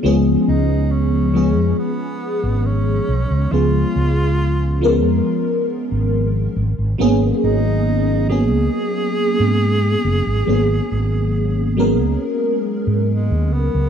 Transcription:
<<
  \new Staff \with { instrumentName = "Tenor saxophone" } { \time 4/4 \key gis \dorian \tempo 4 = 69 r8 dis'8 cis'4 b4 cis'4 | eis'2 r2 | r8 dis'4 gis'2~ gis'8~ | gis'2. gis8 b8 | }
  \new Staff \with { instrumentName = "FM electric piano" } { \time 4/4 \key gis \dorian <eis gis b cis' gis'>4. <eis gis b cis' gis'>2~ <eis gis b cis' gis'>8 | <eis gis b cis' gis'>4. <eis gis b cis' ais'>2 r8 | <fis ais b cis' gis'>4. <fis ais b cis' gis'>2~ <fis ais b cis' gis'>8 | <fis ais b cis' gis'>4. <fis gis b cis' ais'>2~ <fis gis b cis' ais'>8 | }
  \new Staff \with { instrumentName = "Fretless electric bass" } { \clef bass \time 4/4 \key gis \dorian cis,16 r16 cis,4~ cis,16 eis,16 r8. gis,,8. b,,16 cis,16 | cis,16 r16 cis,4~ cis,16 eis,16 r8. gis,,8. gis,,16 gis,,16 | gis,,16 r16 gis,,4~ gis,,16 cis,16 r8. gis,8. fis,,16 gis,,16 | gis,,16 r16 gis,,4~ gis,,16 cis,16 r8. gis,8 dis,16 cis,16 cis,16 | }
>>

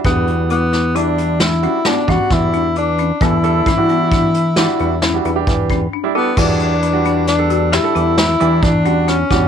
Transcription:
<<
  \new Staff \with { instrumentName = "Grand piano" } { \time 7/4 \key e \dorian \tempo 4 = 133 <g d' fis'>4~ <g d' fis'>16 r8. <g d' e'>4 r8 <g d' fis'>16 r16 <g d' fis'>16 r16 <g d' fis'>4~ <g d' fis'>16 r4 r16 | <g d' a'>16 r16 <g d' a'>8 r16 <g d' fis'>4 r8. <g d' fis'>8. r8 <g d' fis'>16 r16 <g d' g'>4 r8 <g d' e'>16 <g d' a'>16 r16 | <g d' fis'>8. r8 <g d' fis'>8. r16 <g d' a'>8. r16 <g d' a'>8. r8 <g d' e'>8. r16 <g d' fis'>8. r16 <g d' fis'>8 | }
  \new Staff \with { instrumentName = "Marimba" } { \time 7/4 \key e \dorian d'4 e'8 e'8 e'4 d'8 cis'8 b8 cis'4 d'8 e'8 cis'8 | b4 cis'8 b8 d'4 e'8 d'8 cis'8 d'4 cis'8 d'8 e'8 | e'4 d'8 d'4 fis'8 g'8 e'4 e'4 cis'8 d'8 e'8 | }
  \new Staff \with { instrumentName = "Tenor saxophone" } { \time 7/4 \key e \dorian b4 b4 d'4 e'4 d'8 fis'8 e'4 d'4 | e'1. r8 b8 | d'2 d'4 e'4 e'4 d'4 cis'4 | }
  \new Staff \with { instrumentName = "Analog synth bass" } { \clef bass \time 7/4 \key e \dorian e,1 r8 e,16 r16 e,2 | e,4 e2~ e8 e,4 e,8 e,4 r4 | e,2.~ e,8 e,4 e,8 e,4. e,8 | }
  \new DrumStaff \with { instrumentName = "Drums" } \drummode { \time 7/4 <hh bd>8 hh8 hh8 <hh sn>8 hh8 hh8 <hh sn>8 hh8 <hh sn>8 <hh bd>8 <hh bd sn>8 hh8 hh8 hh8 | <hh bd>8 hh8 <hh bd>8 hh8 <hh bd>8 hh8 <hh sn>8 hh8 <hh sn>8 hh8 <hh bd>8 <hh bd>8 r4 | <cymc bd>8 hh8 hh8 hh8 <hh sn>8 hh8 <hh sn>8 hh8 <hh sn>8 hh8 <hh bd>8 hh8 <hh sn>8 <hh bd sn>8 | }
>>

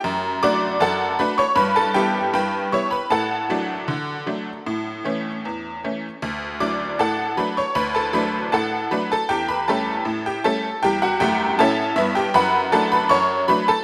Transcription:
<<
  \new Staff \with { instrumentName = "Honky-tonk piano" } { \time 2/4 \key d \major \tempo 4 = 78 r8 <d'' d'''>8 <a' fis'' a''>8 <b' b''>16 <cis'' cis'''>16 | <b' b''>16 <a' a''>16 <g' g''>8 <b' g'' b''>8 <cis'' cis'''>16 <b' b''>16 | <a' fis'' a''>2~ | <a' fis'' a''>4 r4 |
r8 <d'' d'''>8 <a' fis'' a''>8 <b' b''>16 <cis'' cis'''>16 | <b' b''>16 <a' a''>16 <b' b''>8 <a' fis'' a''>8 <b' b''>16 <a' a''>16 | <g' g''>16 <b' b''>16 <a' a''>8. <g' g''>16 <a' a''>8 | <g' g''>16 <fis' fis''>16 <g' g''>8 <a' e'' a''>8 <e' e''>16 <g' g''>16 |
<b' fis'' b''>8 <a' a''>16 <b' b''>16 <cis'' cis'''>8 <b' b''>16 <a' a''>16 | }
  \new Staff \with { instrumentName = "Honky-tonk piano" } { \time 2/4 \key d \major fis,8 <a d' fis'>8 fis,8 <a d' fis'>8 | g,8 <g b e'>8 g,8 <g b e'>8 | a,8 <fis a d'>8 d8 <fis a d'>8 | a,8 <e a cis'>8 e,8 <e a cis'>8 |
d,8 <fis a d'>8 a,8 <fis a d'>8 | d,8 <fis a d'>8 a,8 <fis a d'>8 | e,8 <g a cis'>8 a,8 <g a cis'>8 | <e, g>8 <fis, a>8 <a, cis'>8 <g, b>8 |
fis,8 <fis a d'>8 fis,8 <fis a d'>8 | }
>>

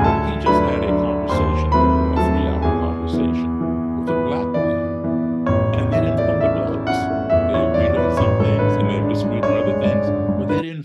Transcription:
<<
  \new Staff \with { instrumentName = "Grand piano" } { \time 12/8 \key a \major \tempo 4. = 45 << { a''8 b''4 bis''8 b''8 a''8 gis''4. b'8 d''4 | cis''8 e''16 d''16 e''8 fis''8 e''16 cis''16 d''16 b'16 cis''16 a'16 b'4 cis''8 d''8. b'16 | } \\ { a'8 b'4 bis'8 b'8 a'8 gis'2~ gis'8 r8 | r1. | } >> }
  \new Staff \with { instrumentName = "Grand piano" } { \clef bass \time 12/8 \key a \major d,8 <fis a d'>8 <fis a d'>8 dis,8 <fis a bis>8 <fis a bis>8 e,8 <e b>8 <e b>8 <e b>8 <e b>8 <e b>8 | a,,16 e,16 e16 a16 cis'16 e'16 cis'16 a16 e,16 e16 e,16 e16 a,,16 gis,16 d16 gis16 d'16 gis16 d'16 gis16 gis,16 d16 gis,16 d16 | }
>>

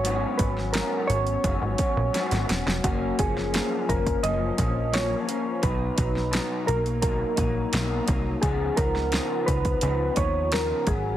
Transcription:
<<
  \new Staff \with { instrumentName = "Synth keys" } { \time 4/4 \key cis \mixolydian \tempo 4 = 86 cis''8 b'8 ais'8 cis''2 r8 | fis'8 gis'4 ais'8 dis''4 cis''4 | b'4. ais'8 ais'4. r8 | gis'8 ais'4 b'4 cis''8 ais'8 gis'8 | }
  \new Staff \with { instrumentName = "Clean electric guitar" } { \time 4/4 \key cis \mixolydian <gis, fis b cis'>8 <fis b cis'>8 <gis, fis b cis'>8 <fis b cis'>8 <gis, fis b cis'>8 <fis b cis'>8 <gis, fis b cis'>8 <fis b cis'>8 | <fis, ais cis'>8 <eis ais cis'>8 <fis, eis ais cis'>8 <eis ais cis'>8 <fis, eis ais cis'>8 <eis ais cis'>8 <fis, eis ais cis'>8 <eis ais cis'>8 | <b, fis dis'>8 <fis dis'>8 <b, fis dis'>8 <fis ais dis'>8 <b, fis ais dis'>8 <fis ais dis'>8 <b, fis ais dis'>8 <fis ais dis'>8 | <cis eis b dis'>8 <eis b dis'>8 <cis eis b dis'>8 <b dis'>8 <cis eis b dis'>8 <eis b dis'>8 <cis eis b dis'>8 <fis b cis'>8 | }
  \new Staff \with { instrumentName = "Analog synth bass" } { \clef bass \time 4/4 \key cis \mixolydian gis,,8 gis,,8. r16 gis,,8 fis,,16 gis,,16 r16 ais,,16 r16 gis,,16 e,,16 eis,,16 | fis,,8 fis,,8. r16 fis,,8 fis,,8 ais,,4 r8 | b,,8 b,,8. r16 b,,4 ais,,8 b,,8 bis,,8 | cis,8 cis,8. r16 cis,8 cis,8 dis,4 gis,,8 | }
  \new DrumStaff \with { instrumentName = "Drums" } \drummode { \time 4/4 hh8 <hh bd>16 sn16 <hh sn>8 hh16 hh16 <hh bd>8 <hh bd>8 <hh sn>16 <hh sn>16 <hh sn>16 sn16 | <hh bd>8 <hh bd>16 sn16 <hh sn>8 <hh bd>16 <hh bd>16 hh8 <hh bd>8 <hh sn>8 hh8 | <hh bd>8 <hh bd>16 sn16 <hh sn>8 hh16 hh16 <hh bd>8 <hh bd>8 <hh sn>8 <hh bd>8 | <hh bd>8 <hh bd>16 sn16 <hh sn>8 <hh bd>16 <hh bd>16 hh8 <hh bd>8 <hh sn>8 <hh bd>8 | }
>>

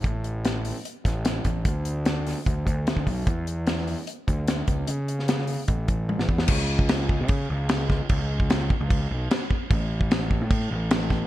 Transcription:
<<
  \new Staff \with { instrumentName = "Picked electric bass" } { \clef bass \time 4/4 \key a \major \tempo 4 = 149 a,,2 r8 a,,4 a,,8 | d,2 d,8 d,8. d,16 b,,8 | e,2 r8 d,4 cis,8 | cis2 a,,8 a,,8. a,,16 e,8 |
cis,4.~ cis,16 cis8. cis,4. | cis,4.~ cis,16 cis,8. b,,8 r4 | a,,4.~ a,,16 a,8. a,,4. | }
  \new DrumStaff \with { instrumentName = "Drums" } \drummode { \time 4/4 <hh bd>8 hh8 <hh sn>8 hho8 hh8 <hh bd sn>8 <hh sn>8 <hh bd>8 | <hh bd>8 hh8 <hh sn>8 <hho sn>8 <hh bd>8 <hh bd>8 <hh sn>16 bd16 <hho bd>8 | <hh bd>8 hh8 <hh sn>16 sn16 hho8 hh8 <hh bd>8 <hh sn>8 <hh bd>8 | hh8 hh16 sn16 <hh sn>16 sn16 hho8 <hh bd>8 <hh bd>8 tommh16 sn16 bd16 sn16 |
<cymc bd>8. bd16 <cymc sn>8 bd8 <cymc bd>4 <cymc sn>8 <bd sn>8 | <cymc bd>8. bd16 <cymc sn>8 bd8 <cymc bd>4 <cymc sn>8 bd8 | <cymc bd>8. bd16 <cymc sn>8 bd8 <cymc bd>4 <cymc sn>8 <bd sn>8 | }
>>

